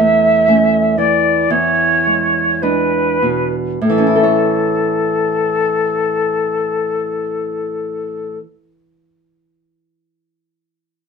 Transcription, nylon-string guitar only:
0, 0, Header, 1, 2, 480
1, 0, Start_track
1, 0, Key_signature, 3, "major"
1, 0, Tempo, 1008403
1, 713, Tempo, 1121495
1, 1193, Tempo, 1171875
1, 1681, Time_signature, 4, 2, 24, 8
1, 2153, Tempo, 1140684
1, 4729, End_track
2, 0, Start_track
2, 0, Title_t, "Nylon-string guitar"
2, 0, Program_c, 0, 24
2, 0, Note_on_c, 0, 40, 68
2, 0, Note_on_c, 0, 57, 49
2, 223, Note_off_c, 0, 57, 0
2, 229, Note_on_c, 0, 57, 49
2, 230, Note_on_c, 0, 61, 53
2, 446, Note_off_c, 0, 57, 0
2, 446, Note_off_c, 0, 61, 0
2, 467, Note_on_c, 0, 52, 44
2, 696, Note_off_c, 0, 40, 0
2, 715, Note_off_c, 0, 52, 0
2, 715, Note_on_c, 0, 40, 62
2, 958, Note_on_c, 0, 56, 44
2, 1190, Note_off_c, 0, 56, 0
2, 1195, Note_on_c, 0, 56, 44
2, 1198, Note_on_c, 0, 62, 49
2, 1422, Note_off_c, 0, 56, 0
2, 1422, Note_off_c, 0, 62, 0
2, 1440, Note_on_c, 0, 47, 42
2, 1666, Note_off_c, 0, 40, 0
2, 1681, Note_off_c, 0, 47, 0
2, 1683, Note_on_c, 0, 45, 62
2, 1716, Note_on_c, 0, 52, 51
2, 1751, Note_on_c, 0, 61, 54
2, 1786, Note_on_c, 0, 64, 51
2, 1822, Note_on_c, 0, 69, 51
2, 1853, Note_off_c, 0, 64, 0
2, 1854, Note_on_c, 0, 73, 49
2, 3587, Note_off_c, 0, 45, 0
2, 3621, Note_off_c, 0, 52, 0
2, 3657, Note_off_c, 0, 61, 0
2, 3730, Note_off_c, 0, 69, 0
2, 3763, Note_off_c, 0, 73, 0
2, 4729, End_track
0, 0, End_of_file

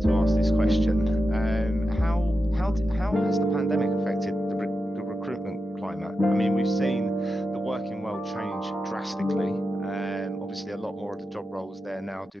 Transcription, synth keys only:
0, 0, Header, 1, 2, 480
1, 0, Start_track
1, 0, Key_signature, -2, "minor"
1, 0, Tempo, 769231
1, 34, Time_signature, 4, 2, 24, 8
1, 7676, End_track
2, 0, Start_track
2, 0, Title_t, "Synth keys"
2, 0, Program_c, 0, 88
2, 0, Control_c, 0, 64, 127
2, 22, Note_on_c, 0, 57, 107
2, 28, Note_on_c, 0, 63, 100
2, 35, Note_on_c, 0, 67, 92
2, 41, Control_c, 0, 64, 0
2, 42, Note_on_c, 0, 72, 95
2, 49, Note_on_c, 0, 74, 118
2, 140, Control_c, 0, 64, 127
2, 259, Note_off_c, 0, 57, 0
2, 262, Note_off_c, 0, 63, 0
2, 266, Note_off_c, 0, 67, 0
2, 269, Note_off_c, 0, 72, 0
2, 273, Note_off_c, 0, 74, 0
2, 401, Note_on_c, 0, 56, 60
2, 408, Note_on_c, 0, 63, 70
2, 415, Note_on_c, 0, 67, 76
2, 422, Note_on_c, 0, 72, 73
2, 429, Note_on_c, 0, 74, 85
2, 442, Note_off_c, 0, 56, 0
2, 442, Note_on_c, 0, 57, 80
2, 1005, Note_off_c, 0, 63, 0
2, 1009, Note_off_c, 0, 67, 0
2, 1012, Note_off_c, 0, 72, 0
2, 1015, Note_off_c, 0, 74, 0
2, 1022, Note_off_c, 0, 57, 0
2, 1941, Note_on_c, 0, 55, 107
2, 1948, Note_on_c, 0, 62, 97
2, 1955, Note_on_c, 0, 69, 97
2, 1962, Note_on_c, 0, 70, 94
2, 1964, Control_c, 0, 64, 0
2, 1969, Note_on_c, 0, 77, 116
2, 2068, Control_c, 0, 64, 127
2, 2179, Note_off_c, 0, 55, 0
2, 2182, Note_off_c, 0, 62, 0
2, 2186, Note_off_c, 0, 69, 0
2, 2189, Note_off_c, 0, 70, 0
2, 2193, Note_off_c, 0, 77, 0
2, 2321, Note_on_c, 0, 55, 81
2, 2328, Note_on_c, 0, 62, 75
2, 2335, Note_on_c, 0, 69, 73
2, 2342, Note_on_c, 0, 70, 71
2, 2349, Note_on_c, 0, 74, 87
2, 2921, Note_off_c, 0, 55, 0
2, 2925, Note_off_c, 0, 62, 0
2, 2929, Note_off_c, 0, 69, 0
2, 2932, Note_off_c, 0, 70, 0
2, 2936, Note_off_c, 0, 74, 0
2, 3859, Note_on_c, 0, 55, 102
2, 3867, Note_on_c, 0, 63, 95
2, 3874, Note_on_c, 0, 70, 95
2, 3881, Note_on_c, 0, 72, 95
2, 3883, Control_c, 0, 64, 0
2, 3888, Note_on_c, 0, 77, 117
2, 3980, Control_c, 0, 64, 127
2, 4098, Note_off_c, 0, 55, 0
2, 4102, Note_off_c, 0, 63, 0
2, 4105, Note_off_c, 0, 70, 0
2, 4109, Note_off_c, 0, 72, 0
2, 4112, Note_off_c, 0, 77, 0
2, 4239, Note_on_c, 0, 55, 77
2, 4247, Note_on_c, 0, 63, 70
2, 4253, Note_on_c, 0, 70, 70
2, 4260, Note_on_c, 0, 72, 69
2, 4267, Note_on_c, 0, 74, 91
2, 4840, Note_off_c, 0, 55, 0
2, 4844, Note_off_c, 0, 63, 0
2, 4848, Note_off_c, 0, 70, 0
2, 4851, Note_off_c, 0, 72, 0
2, 4854, Note_off_c, 0, 74, 0
2, 5075, Note_on_c, 0, 86, 63
2, 5079, Note_on_c, 0, 81, 50
2, 5207, Note_off_c, 0, 86, 0
2, 5209, Note_off_c, 0, 81, 0
2, 5213, Note_on_c, 0, 87, 65
2, 5216, Note_on_c, 0, 82, 56
2, 5309, Note_off_c, 0, 87, 0
2, 5311, Note_off_c, 0, 82, 0
2, 5312, Note_on_c, 0, 84, 69
2, 5317, Note_on_c, 0, 79, 55
2, 5446, Note_off_c, 0, 84, 0
2, 5448, Note_off_c, 0, 79, 0
2, 5452, Note_on_c, 0, 82, 63
2, 5456, Note_on_c, 0, 77, 51
2, 5681, Note_off_c, 0, 82, 0
2, 5683, Note_off_c, 0, 77, 0
2, 5692, Note_on_c, 0, 79, 55
2, 5696, Note_on_c, 0, 74, 47
2, 5737, Note_on_c, 0, 55, 72
2, 5765, Note_on_c, 0, 62, 62
2, 5793, Note_on_c, 0, 69, 64
2, 5803, Control_c, 0, 64, 0
2, 5821, Note_on_c, 0, 70, 65
2, 5849, Note_on_c, 0, 77, 80
2, 5908, Control_c, 0, 64, 127
2, 5921, Note_off_c, 0, 79, 0
2, 5923, Note_off_c, 0, 74, 0
2, 7676, Note_off_c, 0, 55, 0
2, 7676, Note_off_c, 0, 62, 0
2, 7676, Note_off_c, 0, 69, 0
2, 7676, Note_off_c, 0, 70, 0
2, 7676, Note_off_c, 0, 77, 0
2, 7676, End_track
0, 0, End_of_file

